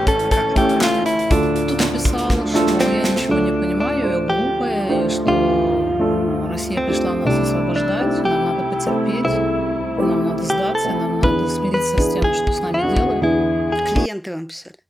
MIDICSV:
0, 0, Header, 1, 5, 480
1, 0, Start_track
1, 0, Key_signature, -1, "minor"
1, 0, Tempo, 495909
1, 1269, Time_signature, 4, 2, 24, 8
1, 13606, End_track
2, 0, Start_track
2, 0, Title_t, "Clean electric guitar"
2, 0, Program_c, 0, 27
2, 78, Note_on_c, 0, 69, 93
2, 298, Note_off_c, 0, 69, 0
2, 310, Note_on_c, 0, 69, 94
2, 553, Note_off_c, 0, 69, 0
2, 557, Note_on_c, 0, 67, 93
2, 800, Note_off_c, 0, 67, 0
2, 807, Note_on_c, 0, 65, 86
2, 1021, Note_off_c, 0, 65, 0
2, 1025, Note_on_c, 0, 64, 79
2, 1269, Note_on_c, 0, 62, 71
2, 1274, Note_off_c, 0, 64, 0
2, 2670, Note_off_c, 0, 62, 0
2, 2714, Note_on_c, 0, 60, 68
2, 3203, Note_off_c, 0, 60, 0
2, 3207, Note_on_c, 0, 62, 69
2, 3670, Note_off_c, 0, 62, 0
2, 3682, Note_on_c, 0, 62, 68
2, 4158, Note_on_c, 0, 67, 76
2, 4170, Note_off_c, 0, 62, 0
2, 4835, Note_off_c, 0, 67, 0
2, 5113, Note_on_c, 0, 65, 70
2, 6513, Note_off_c, 0, 65, 0
2, 6556, Note_on_c, 0, 60, 67
2, 7029, Note_off_c, 0, 60, 0
2, 7033, Note_on_c, 0, 62, 78
2, 7499, Note_off_c, 0, 62, 0
2, 7510, Note_on_c, 0, 62, 74
2, 7956, Note_off_c, 0, 62, 0
2, 7988, Note_on_c, 0, 67, 75
2, 8671, Note_off_c, 0, 67, 0
2, 8950, Note_on_c, 0, 64, 76
2, 10162, Note_on_c, 0, 67, 74
2, 10187, Note_off_c, 0, 64, 0
2, 10380, Note_off_c, 0, 67, 0
2, 10405, Note_on_c, 0, 69, 77
2, 10874, Note_off_c, 0, 69, 0
2, 10878, Note_on_c, 0, 71, 78
2, 11321, Note_off_c, 0, 71, 0
2, 11364, Note_on_c, 0, 71, 77
2, 11847, Note_off_c, 0, 71, 0
2, 11851, Note_on_c, 0, 68, 76
2, 12288, Note_off_c, 0, 68, 0
2, 12333, Note_on_c, 0, 66, 75
2, 12769, Note_off_c, 0, 66, 0
2, 12810, Note_on_c, 0, 64, 77
2, 13284, Note_on_c, 0, 68, 76
2, 13295, Note_off_c, 0, 64, 0
2, 13606, Note_off_c, 0, 68, 0
2, 13606, End_track
3, 0, Start_track
3, 0, Title_t, "Grand piano"
3, 0, Program_c, 1, 0
3, 0, Control_c, 1, 64, 127
3, 0, Note_on_c, 1, 33, 63
3, 0, Note_on_c, 1, 45, 59
3, 0, Note_on_c, 1, 57, 74
3, 0, Note_on_c, 1, 61, 68
3, 0, Note_on_c, 1, 64, 65
3, 0, Note_on_c, 1, 69, 82
3, 536, Note_off_c, 1, 57, 0
3, 536, Note_on_c, 1, 57, 69
3, 541, Note_off_c, 1, 61, 0
3, 541, Note_on_c, 1, 61, 63
3, 546, Note_off_c, 1, 64, 0
3, 546, Note_on_c, 1, 64, 63
3, 553, Note_off_c, 1, 69, 0
3, 553, Note_on_c, 1, 69, 76
3, 988, Note_off_c, 1, 33, 0
3, 990, Note_off_c, 1, 45, 0
3, 1168, Note_off_c, 1, 57, 0
3, 1171, Note_off_c, 1, 61, 0
3, 1174, Note_off_c, 1, 64, 0
3, 1177, Note_off_c, 1, 69, 0
3, 1259, Note_on_c, 1, 57, 67
3, 1263, Note_on_c, 1, 62, 62
3, 1266, Note_on_c, 1, 50, 61
3, 1268, Note_on_c, 1, 38, 58
3, 1269, Note_on_c, 1, 65, 62
3, 1276, Note_on_c, 1, 69, 74
3, 1282, Control_c, 1, 64, 0
3, 1438, Control_c, 1, 64, 127
3, 2099, Note_off_c, 1, 57, 0
3, 2101, Note_off_c, 1, 62, 0
3, 2104, Note_off_c, 1, 65, 0
3, 2107, Note_off_c, 1, 69, 0
3, 2457, Note_on_c, 1, 57, 84
3, 2461, Note_on_c, 1, 62, 69
3, 2466, Note_on_c, 1, 65, 70
3, 2472, Note_on_c, 1, 69, 91
3, 3089, Note_off_c, 1, 57, 0
3, 3091, Note_off_c, 1, 62, 0
3, 3094, Note_off_c, 1, 65, 0
3, 3097, Note_off_c, 1, 69, 0
3, 3149, Note_off_c, 1, 50, 0
3, 3150, Note_off_c, 1, 38, 0
3, 3176, Note_on_c, 1, 57, 57
3, 3180, Note_on_c, 1, 62, 53
3, 3181, Note_on_c, 1, 50, 50
3, 3185, Note_on_c, 1, 38, 49
3, 3186, Note_on_c, 1, 65, 53
3, 3191, Note_on_c, 1, 69, 61
3, 3202, Control_c, 1, 64, 0
3, 3382, Control_c, 1, 64, 127
3, 3809, Note_off_c, 1, 57, 0
3, 3811, Note_off_c, 1, 62, 0
3, 3814, Note_off_c, 1, 65, 0
3, 3816, Note_off_c, 1, 69, 0
3, 3893, Note_on_c, 1, 57, 56
3, 3899, Note_on_c, 1, 62, 52
3, 3906, Note_on_c, 1, 65, 51
3, 3910, Note_on_c, 1, 72, 66
3, 4632, Note_off_c, 1, 57, 0
3, 4635, Note_off_c, 1, 62, 0
3, 4638, Note_off_c, 1, 65, 0
3, 4640, Note_off_c, 1, 72, 0
3, 4731, Note_on_c, 1, 57, 69
3, 4736, Note_on_c, 1, 62, 59
3, 4740, Note_on_c, 1, 65, 60
3, 4746, Note_on_c, 1, 72, 72
3, 5053, Note_off_c, 1, 57, 0
3, 5055, Note_off_c, 1, 62, 0
3, 5058, Note_off_c, 1, 65, 0
3, 5061, Note_off_c, 1, 72, 0
3, 5067, Note_off_c, 1, 50, 0
3, 5069, Note_off_c, 1, 38, 0
3, 5084, Note_on_c, 1, 57, 61
3, 5089, Note_on_c, 1, 62, 56
3, 5091, Note_on_c, 1, 50, 51
3, 5093, Note_on_c, 1, 38, 49
3, 5093, Note_on_c, 1, 65, 54
3, 5100, Note_on_c, 1, 67, 67
3, 5723, Note_off_c, 1, 57, 0
3, 5726, Note_off_c, 1, 62, 0
3, 5728, Note_off_c, 1, 65, 0
3, 5731, Note_off_c, 1, 67, 0
3, 5802, Note_on_c, 1, 57, 73
3, 5807, Note_on_c, 1, 62, 63
3, 5812, Note_on_c, 1, 65, 61
3, 5818, Note_on_c, 1, 69, 76
3, 6546, Note_off_c, 1, 57, 0
3, 6549, Note_off_c, 1, 62, 0
3, 6552, Note_off_c, 1, 65, 0
3, 6555, Note_off_c, 1, 69, 0
3, 6653, Note_on_c, 1, 57, 57
3, 6657, Note_on_c, 1, 62, 51
3, 6664, Note_on_c, 1, 65, 53
3, 6667, Note_on_c, 1, 67, 66
3, 6975, Note_off_c, 1, 57, 0
3, 6977, Note_off_c, 1, 62, 0
3, 6980, Note_off_c, 1, 65, 0
3, 6982, Note_off_c, 1, 50, 0
3, 6982, Note_off_c, 1, 67, 0
3, 6983, Note_off_c, 1, 38, 0
3, 7011, Note_on_c, 1, 57, 62
3, 7018, Note_on_c, 1, 48, 53
3, 7019, Note_on_c, 1, 60, 55
3, 7022, Note_on_c, 1, 36, 53
3, 7025, Note_on_c, 1, 64, 56
3, 7029, Note_on_c, 1, 67, 65
3, 7042, Control_c, 1, 64, 0
3, 7181, Control_c, 1, 64, 127
3, 7647, Note_off_c, 1, 57, 0
3, 7651, Note_off_c, 1, 60, 0
3, 7654, Note_off_c, 1, 64, 0
3, 7656, Note_off_c, 1, 67, 0
3, 7737, Note_on_c, 1, 57, 59
3, 7741, Note_on_c, 1, 60, 54
3, 7746, Note_on_c, 1, 63, 45
3, 7754, Note_on_c, 1, 67, 67
3, 7806, Note_off_c, 1, 63, 0
3, 7807, Note_on_c, 1, 64, 56
3, 8474, Note_off_c, 1, 57, 0
3, 8476, Note_off_c, 1, 60, 0
3, 8483, Note_off_c, 1, 67, 0
3, 8509, Note_off_c, 1, 64, 0
3, 8579, Note_on_c, 1, 57, 67
3, 8583, Note_on_c, 1, 60, 61
3, 8589, Note_on_c, 1, 64, 65
3, 8594, Note_on_c, 1, 69, 73
3, 8898, Note_off_c, 1, 57, 0
3, 8900, Note_off_c, 1, 60, 0
3, 8903, Note_off_c, 1, 64, 0
3, 8905, Note_off_c, 1, 69, 0
3, 8906, Note_off_c, 1, 48, 0
3, 8907, Note_off_c, 1, 36, 0
3, 8939, Note_on_c, 1, 57, 55
3, 8947, Note_on_c, 1, 60, 57
3, 8951, Note_on_c, 1, 36, 51
3, 8951, Note_on_c, 1, 48, 52
3, 8952, Note_on_c, 1, 64, 52
3, 8958, Note_on_c, 1, 68, 55
3, 9012, Note_off_c, 1, 68, 0
3, 9015, Note_on_c, 1, 69, 62
3, 9571, Note_off_c, 1, 57, 0
3, 9575, Note_off_c, 1, 60, 0
3, 9578, Note_off_c, 1, 64, 0
3, 9609, Note_off_c, 1, 69, 0
3, 9659, Note_on_c, 1, 57, 66
3, 9664, Note_on_c, 1, 60, 64
3, 9670, Note_on_c, 1, 64, 65
3, 9675, Note_on_c, 1, 67, 80
3, 10396, Note_off_c, 1, 57, 0
3, 10398, Note_off_c, 1, 60, 0
3, 10401, Note_off_c, 1, 64, 0
3, 10404, Note_off_c, 1, 67, 0
3, 10499, Note_on_c, 1, 57, 58
3, 10501, Note_on_c, 1, 60, 51
3, 10506, Note_on_c, 1, 64, 49
3, 10512, Note_on_c, 1, 69, 61
3, 10818, Note_off_c, 1, 57, 0
3, 10819, Note_off_c, 1, 60, 0
3, 10822, Note_off_c, 1, 64, 0
3, 10825, Note_off_c, 1, 69, 0
3, 10832, Note_off_c, 1, 36, 0
3, 10833, Note_off_c, 1, 48, 0
3, 10857, Note_on_c, 1, 59, 59
3, 10865, Note_on_c, 1, 52, 51
3, 10866, Note_on_c, 1, 62, 54
3, 10868, Note_on_c, 1, 40, 52
3, 10872, Note_on_c, 1, 64, 55
3, 10876, Note_on_c, 1, 68, 62
3, 10884, Control_c, 1, 64, 0
3, 11078, Control_c, 1, 64, 127
3, 11490, Note_off_c, 1, 59, 0
3, 11495, Note_off_c, 1, 62, 0
3, 11498, Note_off_c, 1, 64, 0
3, 11500, Note_off_c, 1, 68, 0
3, 11586, Note_on_c, 1, 59, 57
3, 11588, Note_on_c, 1, 62, 54
3, 11596, Note_on_c, 1, 64, 54
3, 11600, Note_on_c, 1, 68, 65
3, 12319, Note_off_c, 1, 59, 0
3, 12320, Note_off_c, 1, 62, 0
3, 12325, Note_off_c, 1, 64, 0
3, 12326, Note_off_c, 1, 68, 0
3, 12423, Note_on_c, 1, 59, 57
3, 12425, Note_on_c, 1, 62, 53
3, 12435, Note_on_c, 1, 64, 52
3, 12439, Note_on_c, 1, 66, 60
3, 12740, Note_off_c, 1, 59, 0
3, 12741, Note_off_c, 1, 62, 0
3, 12746, Note_off_c, 1, 64, 0
3, 12748, Note_off_c, 1, 66, 0
3, 12749, Note_off_c, 1, 52, 0
3, 12751, Note_off_c, 1, 40, 0
3, 12784, Note_on_c, 1, 59, 58
3, 12788, Note_on_c, 1, 62, 54
3, 12790, Note_on_c, 1, 40, 51
3, 12792, Note_on_c, 1, 52, 52
3, 12793, Note_on_c, 1, 64, 56
3, 12801, Note_on_c, 1, 68, 71
3, 13414, Note_off_c, 1, 59, 0
3, 13416, Note_off_c, 1, 62, 0
3, 13419, Note_off_c, 1, 64, 0
3, 13423, Note_off_c, 1, 68, 0
3, 13499, Note_on_c, 1, 59, 63
3, 13504, Note_on_c, 1, 62, 58
3, 13513, Note_on_c, 1, 64, 54
3, 13514, Note_on_c, 1, 66, 65
3, 13606, Note_off_c, 1, 40, 0
3, 13606, Note_off_c, 1, 52, 0
3, 13606, Note_off_c, 1, 59, 0
3, 13606, Note_off_c, 1, 62, 0
3, 13606, Note_off_c, 1, 64, 0
3, 13606, Note_off_c, 1, 66, 0
3, 13606, End_track
4, 0, Start_track
4, 0, Title_t, "String section"
4, 0, Program_c, 2, 48
4, 0, Note_on_c, 2, 45, 73
4, 0, Note_on_c, 2, 52, 67
4, 0, Note_on_c, 2, 61, 76
4, 1246, Note_off_c, 2, 45, 0
4, 1248, Note_off_c, 2, 61, 0
4, 1249, Note_off_c, 2, 52, 0
4, 1274, Note_on_c, 2, 38, 74
4, 1275, Note_on_c, 2, 53, 77
4, 1280, Note_on_c, 2, 45, 67
4, 3172, Note_off_c, 2, 38, 0
4, 3173, Note_off_c, 2, 53, 0
4, 3175, Note_off_c, 2, 45, 0
4, 3190, Note_on_c, 2, 38, 63
4, 3194, Note_on_c, 2, 45, 56
4, 3194, Note_on_c, 2, 53, 70
4, 5092, Note_off_c, 2, 45, 0
4, 5104, Note_on_c, 2, 43, 57
4, 6992, Note_off_c, 2, 38, 0
4, 6994, Note_off_c, 2, 53, 0
4, 7008, Note_off_c, 2, 43, 0
4, 7017, Note_on_c, 2, 64, 71
4, 7019, Note_on_c, 2, 57, 59
4, 7022, Note_on_c, 2, 48, 63
4, 10826, Note_off_c, 2, 64, 0
4, 10827, Note_off_c, 2, 57, 0
4, 10828, Note_off_c, 2, 48, 0
4, 10877, Note_on_c, 2, 50, 57
4, 10877, Note_on_c, 2, 68, 70
4, 10879, Note_on_c, 2, 40, 63
4, 13606, Note_off_c, 2, 40, 0
4, 13606, Note_off_c, 2, 50, 0
4, 13606, Note_off_c, 2, 68, 0
4, 13606, End_track
5, 0, Start_track
5, 0, Title_t, "Drums"
5, 67, Note_on_c, 9, 36, 83
5, 67, Note_on_c, 9, 42, 69
5, 164, Note_off_c, 9, 36, 0
5, 164, Note_off_c, 9, 42, 0
5, 187, Note_on_c, 9, 42, 49
5, 284, Note_off_c, 9, 42, 0
5, 302, Note_on_c, 9, 42, 79
5, 304, Note_on_c, 9, 36, 74
5, 399, Note_off_c, 9, 42, 0
5, 401, Note_off_c, 9, 36, 0
5, 544, Note_on_c, 9, 42, 71
5, 545, Note_on_c, 9, 36, 75
5, 640, Note_off_c, 9, 42, 0
5, 642, Note_off_c, 9, 36, 0
5, 670, Note_on_c, 9, 42, 47
5, 767, Note_off_c, 9, 42, 0
5, 785, Note_on_c, 9, 39, 86
5, 788, Note_on_c, 9, 38, 99
5, 882, Note_off_c, 9, 39, 0
5, 885, Note_off_c, 9, 38, 0
5, 910, Note_on_c, 9, 42, 34
5, 1006, Note_off_c, 9, 42, 0
5, 1024, Note_on_c, 9, 42, 71
5, 1121, Note_off_c, 9, 42, 0
5, 1153, Note_on_c, 9, 42, 53
5, 1250, Note_off_c, 9, 42, 0
5, 1264, Note_on_c, 9, 42, 70
5, 1266, Note_on_c, 9, 36, 90
5, 1361, Note_off_c, 9, 42, 0
5, 1363, Note_off_c, 9, 36, 0
5, 1382, Note_on_c, 9, 42, 29
5, 1479, Note_off_c, 9, 42, 0
5, 1507, Note_on_c, 9, 42, 65
5, 1603, Note_off_c, 9, 42, 0
5, 1630, Note_on_c, 9, 42, 49
5, 1727, Note_off_c, 9, 42, 0
5, 1740, Note_on_c, 9, 39, 83
5, 1743, Note_on_c, 9, 38, 115
5, 1837, Note_off_c, 9, 39, 0
5, 1840, Note_off_c, 9, 38, 0
5, 1984, Note_on_c, 9, 42, 70
5, 1987, Note_on_c, 9, 36, 80
5, 2081, Note_off_c, 9, 42, 0
5, 2084, Note_off_c, 9, 36, 0
5, 2105, Note_on_c, 9, 38, 29
5, 2107, Note_on_c, 9, 42, 46
5, 2202, Note_off_c, 9, 38, 0
5, 2204, Note_off_c, 9, 42, 0
5, 2226, Note_on_c, 9, 36, 76
5, 2226, Note_on_c, 9, 38, 52
5, 2322, Note_off_c, 9, 38, 0
5, 2323, Note_off_c, 9, 36, 0
5, 2466, Note_on_c, 9, 38, 64
5, 2562, Note_off_c, 9, 38, 0
5, 2583, Note_on_c, 9, 38, 62
5, 2680, Note_off_c, 9, 38, 0
5, 2703, Note_on_c, 9, 38, 75
5, 2800, Note_off_c, 9, 38, 0
5, 2943, Note_on_c, 9, 38, 96
5, 3039, Note_off_c, 9, 38, 0
5, 3061, Note_on_c, 9, 38, 85
5, 3158, Note_off_c, 9, 38, 0
5, 10871, Note_on_c, 9, 36, 84
5, 10968, Note_off_c, 9, 36, 0
5, 11593, Note_on_c, 9, 36, 73
5, 11690, Note_off_c, 9, 36, 0
5, 11831, Note_on_c, 9, 36, 64
5, 11928, Note_off_c, 9, 36, 0
5, 12071, Note_on_c, 9, 36, 63
5, 12167, Note_off_c, 9, 36, 0
5, 12549, Note_on_c, 9, 36, 75
5, 12645, Note_off_c, 9, 36, 0
5, 13512, Note_on_c, 9, 36, 74
5, 13606, Note_off_c, 9, 36, 0
5, 13606, End_track
0, 0, End_of_file